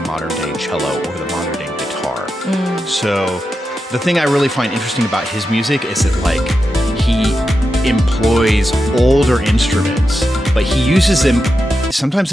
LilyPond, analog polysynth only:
\new Staff \with { instrumentName = "Analog polysynth" } { \time 4/4 \key a \dorian \tempo 4 = 121 <a, fis c' e' a'>4. <a, fis c' e' a'>8 <a, fis c' e' a'>4. <a, fis c' e' a'>8 | <a, g c' e' a'>4 <a, g c' e' a'>4 <a, g c' e' a'>4 <a, g c' e' a'>4 | <a, fis b e' a'>8 <a, fis b e' a'>8 <a, fis b e' a'>8 <a, fis b e' a'>8 <a, fis b e' a'>8 <a, fis b e' a'>8 <a, fis b e' a'>8 <a, fis b e' a'>8 | <a, g c' e' a'>4. <a, g c' e' a'>2 <g c' e' a'>8 |
<fis d' e' a'>4. <fis d' e' a'>2 <fis d' e' a'>8 | <c g c' e' c''>4. <c g c' e' c''>2 <g c' e' c''>8 | }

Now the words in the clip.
modern day cello or the modern day guitar. So the thing I really find interesting about his music is that like he employs older instruments, but he uses them sometimes